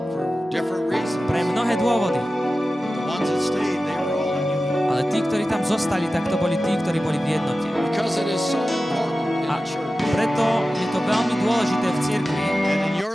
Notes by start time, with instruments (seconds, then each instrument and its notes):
Already playing: upright bass F#2, steel-string acoustic guitar F#2 A#3 E4 A#4, grand piano E3 A#3 C#4
0.17 grand piano F#4
0.54 steel-string acoustic guitar A#3 E4 A#4, grand piano E4
0.90 steel-string acoustic guitar B2, grand piano F#3 D4, string section B4 F#5 A5 D6
0.95 grand piano A3
1.30 steel-string acoustic guitar F#3
1.69 grand piano C#4
2.06 steel-string acoustic guitar F#2, grand piano D3 F#3 B3
2.44 steel-string acoustic guitar D4
2.83 steel-string acoustic guitar A3
3.18 steel-string acoustic guitar G2 B3 D4 F#4, grand piano D3 F#3 B3, string section B4 F#5
3.60 grand piano D4
3.90 grand piano D4
3.99 grand piano C#4
4.32 steel-string acoustic guitar D3, grand piano C#4
4.70 steel-string acoustic guitar D4
4.74 grand piano F#4
5.08 steel-string acoustic guitar B3
5.13 grand piano E4
5.41 steel-string acoustic guitar G#2, grand piano E4
5.46 string section G#3 E5 G#5, grand piano B3 D4
5.82 steel-string acoustic guitar E3
6.26 grand piano C#4
6.58 steel-string acoustic guitar G#2
6.64 grand piano D3 E3 B3
6.97 steel-string acoustic guitar D4
7.35 steel-string acoustic guitar B3
7.71 steel-string acoustic guitar F#2 F#3 E4 A#4, string section A#4 F#5 C#6
7.78 grand piano C#3 E3 A#3
8.10 steel-string acoustic guitar F#3
8.17 grand piano C#4
8.49 steel-string acoustic guitar C#4
8.54 grand piano B3
8.68 steel-string acoustic guitar E4
8.87 steel-string acoustic guitar C#3, grand piano C#3 E3
8.91 grand piano A#3
9.26 steel-string acoustic guitar E4
9.62 steel-string acoustic guitar A#3
9.99 upright bass B1, steel-string acoustic guitar B2 F#3 A3 D4 A4, cello D3, vibraphone A3, string section B4 A5 D6, kick, ride
10.04 grand piano F#3 A3 D4
10.37 steel-string acoustic guitar F#3, ride
10.74 cello B2, vibraphone D4, ride
11.12 steel-string acoustic guitar B2, vibraphone F#4, kick, snare, ride
11.50 vibraphone A3 D4 F#4, ride
11.87 steel-string acoustic guitar D3, ride
12.25 upright bass E2, steel-string acoustic guitar E3, cello G3, vibraphone B3, grand piano B3, string section E5 G5, kick, ride
12.29 grand piano G3 D4
12.64 steel-string acoustic guitar B3, ride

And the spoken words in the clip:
for different reasons, pre mnohé dôvody, but the ones that stayed, they were all in unity. ale tí, ktorí tam zostali, tak to boli tí, ktorí boli v jednote. Because it is so important in A a church preto je to veľmi dôležité v cirkvi, and in your